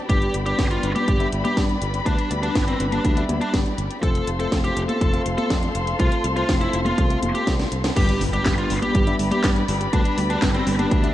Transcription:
Already playing: G4 D5
0.09 G1 G3 B3 D4 G4 B4 B5, kick, closed hi-hat
0.22 closed hi-hat
0.34 G1, closed hi-hat
0.46 G3 B3 D4 G4 B4, closed hi-hat
0.59 G1, kick, snare, closed hi-hat
0.71 F4, closed hi-hat
0.83 G1 G3 B3 D4 B4, closed hi-hat
0.95 G4, closed hi-hat, high conga
1.08 G1, kick, closed hi-hat
1.20 G3 B3 D4 E5, closed hi-hat
1.32 G1, closed hi-hat
1.45 G4, closed hi-hat, high conga
1.57 G2 G3 B3 D4 D5, kick, snare, closed hi-hat
1.69 closed hi-hat
1.82 G1, closed hi-hat
1.94 closed hi-hat
2.06 D2 G3 B3 D4 B4, kick, closed hi-hat
2.19 closed hi-hat
2.31 D2, closed hi-hat
2.43 G3 B3 D4 B4, closed hi-hat
2.55 G1, kick, snare, closed hi-hat
2.68 C4, closed hi-hat
2.80 G1 G3 B3 D4 B4, closed hi-hat
2.92 D4, closed hi-hat, high conga
3.04 D2, kick, closed hi-hat
3.17 G3 B3 D4 E5, closed hi-hat
3.29 D2, closed hi-hat, high conga
3.41 D4, closed hi-hat
3.54 G1 G3 B3 D4 D5, kick, snare, closed hi-hat
3.66 closed hi-hat
3.78 G1, closed hi-hat
3.91 closed hi-hat
4.03 F1 A3 C4 F4 A4 C5 F5 C6, kick, closed hi-hat
4.15 closed hi-hat
4.27 F1, closed hi-hat
4.40 A3 C4 F4 A4 C5, closed hi-hat
4.52 F1, kick, snare, closed hi-hat
4.64 G4, closed hi-hat
4.77 F1 A3 C4 F4 C5, closed hi-hat
4.89 A4, closed hi-hat, high conga
5.01 F1, kick, closed hi-hat
5.13 A3 C4 F4 F5, closed hi-hat
5.26 F1, closed hi-hat
5.38 A4, closed hi-hat, high conga
5.50 F2 A3 C4 F4 D5, kick, snare, closed hi-hat
5.63 closed hi-hat
5.75 F1, closed hi-hat
5.87 closed hi-hat
5.99 C2 A3 C4 F4 C5, kick, closed hi-hat
6.12 closed hi-hat
6.24 C2, closed hi-hat
6.36 A3 C4 F4 C5, closed hi-hat
6.49 F1, kick, snare, closed hi-hat
6.61 E4, closed hi-hat
6.73 F1 A3 C4 F4 C5, closed hi-hat
6.86 F4, closed hi-hat, high conga
6.98 C2, kick, closed hi-hat
7.10 A3 C4 F4 F5, closed hi-hat
7.22 F1, closed hi-hat, high conga
7.35 G4, closed hi-hat
7.47 C2 A3 C4 F4 D5, kick, snare, closed hi-hat
7.59 snare, closed hi-hat
7.72 C2, closed hi-hat
7.84 snare, closed hi-hat
7.96 G1 G3 B3 D4 G4 B4 D5 B5, kick, closed hi-hat, crash, impact
8.09 D4, closed hi-hat
8.21 G1 G3, open hi-hat
8.33 G3 B3 D4 G4 B4, closed hi-hat
8.46 G1 G3, kick, snare, clap, closed hi-hat
8.58 D4 F4, closed hi-hat
8.70 G1 G3 B3 D4 B4, open hi-hat
8.82 G4, closed hi-hat, high conga
8.95 G1 G3, kick, closed hi-hat
9.07 G3 B3 D4 E5, closed hi-hat
9.19 G1 G3, open hi-hat
9.31 G4, closed hi-hat, high conga
9.44 G2 G3 B3 D4 D5, kick, snare, clap, closed hi-hat
9.56 D4, closed hi-hat
9.68 G1 G3, open hi-hat
9.81 G4, closed hi-hat
9.93 D2 G3 B3 D4 B4, kick, closed hi-hat
10.05 D4, closed hi-hat
10.18 D2 G3, open hi-hat
10.30 G3 B3 D4 G4 B4, closed hi-hat
10.42 G1 G3, kick, snare, clap, closed hi-hat
10.55 C4 D4, closed hi-hat
10.67 G1 G3 B3 D4 B4, open hi-hat
10.79 D4 G4, closed hi-hat, high conga
10.91 D2 G3, kick, closed hi-hat
11.04 G3 B3 D4 E5, closed hi-hat

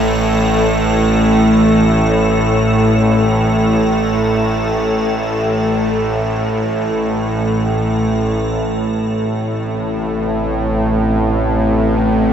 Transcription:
Already playing: A1 A2 A3 A4
8.44 A1 A2 C4
9.57 A4
9.72 E5

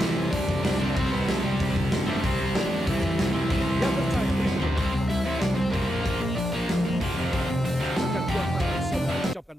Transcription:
Already playing: C3 G3 C4
0.00 A1 E3 E4, snare, open hi-hat
0.31 C2 D4 D5, kick, open hi-hat
0.48 A1, kick
0.63 C2 D4 D5, snare, open hi-hat
0.79 C2 G3 C4 D4 D5
0.83 C3
0.95 C2 C3 G3 C4 C5, kick, open hi-hat
0.99 C4
1.12 C2 B3 B4
1.28 C2 A3 A4, snare, open hi-hat
1.42 C2 G3 G4
1.60 C2, kick, open hi-hat
1.76 C2, kick
1.92 G1, snare, open hi-hat
2.06 C3 G3 A3 C4 A4
2.22 C2 C3 G3 C4 C5, kick, open hi-hat
2.26 C4
2.40 C2
2.55 A1 D4 D5, snare, open hi-hat
2.87 C2 E3 E4, kick, open hi-hat
3.03 A1, kick
3.19 C2 E3 E4, snare, open hi-hat
3.33 C2 G3 C4
3.37 C3
3.48 C2 C3 E3 G3 C4 E4, kick, open hi-hat
3.66 C2
3.81 C2 E3 E4, snare, open hi-hat
3.97 C2
4.14 C2, kick, open hi-hat
4.30 C2, kick
4.45 G1, snare
4.60 C3 G3 C4, floor tom
4.76 C2 C3 G3 C4 C5, kick, open hi-hat
4.93 C2 C3 G3
5.08 C2 C3 G3 E4 E5, open hi-hat
5.25 A1 C3 G3 C4 E4 E5
5.40 C2 C3 G3 D4 D5, snare, open hi-hat
5.55 C2 C3 G3 C4 C5
5.70 C2 C3 G3 A#3 C4 A#4, kick, open hi-hat
5.88 A#1 A#2 F3 A#3
6.02 A#1 A#2 F3 A#3 A#4, kick, open hi-hat
6.06 A#3
6.20 A#2 F3
6.35 A#1 A#2 F3 D4 D5, open hi-hat
6.52 A#1 A#2 F3 A#3 A#4
6.69 A#1 A#2 F3, snare, open hi-hat
6.85 A#1 A#2 F3
7.01 F1 A#2 F3 A#3, kick, open hi-hat
7.17 F1 F2 C3 F3
7.32 F1 F2 C3 F3 C4 C5, kick, open hi-hat
7.48 F1 F2 C3
7.64 F1 F2 C3 C4 C5, open hi-hat
7.80 D2 F2 C3 F3
7.96 F1 F2 C3 A4 A5, snare, open hi-hat
8.12 F1 F2 C3
8.28 F1 F2 C3 F3 G4 G5, kick, open hi-hat
8.44 F1 F2 C3
8.60 F1 F2 C3 F3 F4 F5, kick, open hi-hat
8.76 F2 C3
8.92 F1 F2 C3 D4 D5, open hi-hat
9.07 F1 F2 C3 F3
9.24 F1 F2 C3 C4 C5, snare, open hi-hat

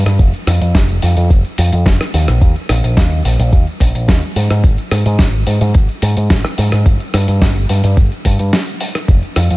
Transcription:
0.06 G2, cross-stick, closed hi-hat
0.19 F1, kick, closed hi-hat
0.34 closed hi-hat
0.47 F2, cross-stick, open hi-hat
0.61 F2, closed hi-hat
0.75 F1, kick, snare, closed hi-hat
0.89 closed hi-hat
1.02 F2, open hi-hat
1.17 F2, closed hi-hat
1.30 F1, kick, closed hi-hat
1.45 closed hi-hat
1.58 F2, open hi-hat
1.72 F2, closed hi-hat
1.86 F1, kick, snare, closed hi-hat
2.01 cross-stick, closed hi-hat
2.14 D#2, open hi-hat
2.28 A#1, cross-stick, closed hi-hat
2.41 D#2, kick, closed hi-hat
2.56 closed hi-hat
2.69 A#1, cross-stick, open hi-hat
2.84 A#1, closed hi-hat
2.97 D#2, kick, snare, closed hi-hat
3.12 closed hi-hat
3.25 A#1, open hi-hat
3.39 A#1, closed hi-hat
3.52 D#2, kick, closed hi-hat
3.67 closed hi-hat
3.80 A#1, kick, open hi-hat
3.95 A#1, closed hi-hat
4.08 D#2, kick, snare, closed hi-hat
4.23 closed hi-hat
4.36 G#2, open hi-hat
4.50 G#2, cross-stick, closed hi-hat
4.64 G#1, kick, closed hi-hat
4.78 closed hi-hat
4.91 G#2, cross-stick, open hi-hat
5.06 G#2, closed hi-hat
5.19 G#1, kick, snare, closed hi-hat
5.33 closed hi-hat
5.47 G#2, open hi-hat
5.61 G#2, closed hi-hat
5.74 G#1, kick, closed hi-hat
5.89 closed hi-hat
6.02 G#2, open hi-hat
6.17 G#2, closed hi-hat
6.30 G#1, kick, snare, closed hi-hat
6.45 cross-stick, closed hi-hat
6.58 G#2, open hi-hat
6.72 G#2, cross-stick, closed hi-hat
6.86 G1, kick, closed hi-hat
7.00 closed hi-hat
7.14 G2, cross-stick, open hi-hat
7.28 G2, closed hi-hat
7.41 G1, kick, snare, closed hi-hat
7.56 closed hi-hat
7.69 G2, open hi-hat
7.84 G2, closed hi-hat
7.97 G1, kick, closed hi-hat
8.12 closed hi-hat
8.25 G2, kick, open hi-hat
8.39 G2, closed hi-hat
8.53 snare, closed hi-hat
8.67 closed hi-hat
8.80 open hi-hat
8.95 cross-stick, closed hi-hat
9.08 F1, kick, closed hi-hat
9.23 closed hi-hat
9.36 F2, cross-stick, open hi-hat
9.50 F2, closed hi-hat

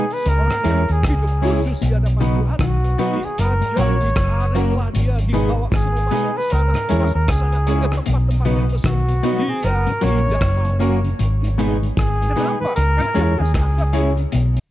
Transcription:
Already playing: G#4
0.11 B4, closed hi-hat
0.26 C#2 A#4, closed hi-hat
0.48 G#2, cross-stick, closed hi-hat
0.64 E2 F#2 G#3 C#4 E4 G#4 C#5, closed hi-hat
0.89 D#2 G#4, closed hi-hat
1.03 C#2 G#4, kick, cross-stick, closed hi-hat
1.27 closed hi-hat
1.41 G#3 C#4 E4 G#4 C#5, open hi-hat
1.67 closed hi-hat
1.81 B1 B2, closed hi-hat
2.06 closed hi-hat
2.20 C#3 F#3 B3 D#4 F#4 B4, closed hi-hat
2.59 B1 D#3 F#4, kick, cross-stick, closed hi-hat
2.84 F#4 B4, closed hi-hat
2.98 B2 F#3 B3 D#4 F#4 B4, closed hi-hat
3.23 G#4, closed hi-hat
3.38 F#1 A#4, closed hi-hat
3.61 G#2, closed hi-hat
3.76 A#1 F#2 F#3 A#3 C#4 F#4 A#4 C#5, closed hi-hat
4.01 G#1 F#4 A#4, closed hi-hat
4.16 F#1, kick, cross-stick, closed hi-hat
4.40 closed hi-hat
4.55 F#3 A#3 C#4 F#4 A#4, closed hi-hat
4.79 muted clean electric guitar stroke
4.94 G#1 G#2, closed hi-hat
5.19 closed hi-hat
5.33 B2 G#3 B3 D#4 G#4 B4, closed hi-hat
5.72 G#1 D#3 G#4, kick, cross-stick, closed hi-hat
5.96 G#4 B4, closed hi-hat
6.11 B2 G#3 B3 D#4 G#4 B4, closed hi-hat
6.37 B4
6.50 C#2 A#4, closed hi-hat
6.74 G#2, cross-stick, closed hi-hat
6.89 E2 F#2 G#3 C#4 E4 G#4 C#5, closed hi-hat
7.14 D#2 A#4
7.28 C#2 G#4, kick, cross-stick, closed hi-hat
7.52 closed hi-hat
7.67 G#3 C#4 E4 G#4 C#5, closed hi-hat
7.91 muted clean electric guitar stroke, cross-stick
8.06 B1 B2, closed hi-hat
8.30 B2, closed hi-hat
8.45 C#3 F#3 B3 D#4 F#4 B4, closed hi-hat
8.69 B2, closed hi-hat
8.84 B1 D#3 F#4, kick, cross-stick, closed hi-hat
9.08 B2 F#4 B4, closed hi-hat
9.23 B2 F#3 B3 D#4 F#4 B4, closed hi-hat
9.48 B2 G#4
9.63 F#1 A#4, closed hi-hat
9.86 F#2 G#2 C#3, closed hi-hat
10.01 A#1 F#2 F#3 A#3 C#4 F#4 A#4 C#5, closed hi-hat
10.25 G#1 F#2 C#3 F#4 A#4
10.41 F#1, kick, cross-stick, closed hi-hat
10.65 F#2 C#3, closed hi-hat
10.79 F#3 A#3 C#4 F#4 A#4, closed hi-hat
11.04 F#2 C#3, closed hi-hat
11.19 G#1 G#2, closed hi-hat
11.43 G#2 D#3, closed hi-hat
11.58 B2 G#3 B3 D#4 G#4 B4, closed hi-hat
11.82 G#2 D#3, closed hi-hat
11.97 G#1 D#3 G#4, kick, cross-stick, closed hi-hat
12.21 G#2 D#3 G#4 B4, closed hi-hat
12.36 B2 G#3 B3 D#4 G#4 B4, closed hi-hat
12.60 G#2 D#3 B4
12.76 C#2 A#4, closed hi-hat
12.99 G#2 C#3, closed hi-hat
13.14 E2 F#2 G#3 C#4 E4 G#4 C#5, closed hi-hat
13.38 D#2 C#3 G#4
13.54 C#2 G#4, kick, cross-stick, closed hi-hat
13.78 C#3, closed hi-hat
13.93 G#3 C#4 E4 G#4 C#5, closed hi-hat
14.17 C#3, muted clean electric guitar stroke, closed hi-hat
14.32 B1 B2, closed hi-hat
14.56 B2, closed hi-hat

